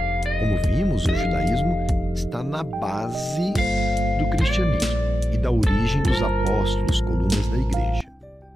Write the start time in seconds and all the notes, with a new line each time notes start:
Already playing: F1 F3 D#4 G4 A4 C5 F5
0.23 D#5, closed hi-hat
0.64 kick, closed hi-hat
1.02 F1 F3 D#4, kick, closed hi-hat
1.07 G4 A4 D#5 F5
1.47 closed hi-hat
1.89 kick, closed hi-hat
2.73 G5
3.15 D#5
3.53 G1 G3 F4, kick, closed hi-hat, crash
3.57 A#3 A4 C5 F5
3.97 closed hi-hat
4.38 A1 D5, kick, closed hi-hat
4.80 A#1, snare, closed hi-hat
5.22 closed hi-hat
5.63 F1 A4, kick, closed hi-hat
6.03 G1 G3 F4 A5, kick, closed hi-hat
6.08 A#4 C5
6.47 closed hi-hat
6.89 A1, kick, closed hi-hat
7.30 snare, closed hi-hat
7.73 F5, closed hi-hat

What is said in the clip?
Como vimos, o judaísmo está na base do cristianismo e da origem dos apóstolos, colunas da igreja.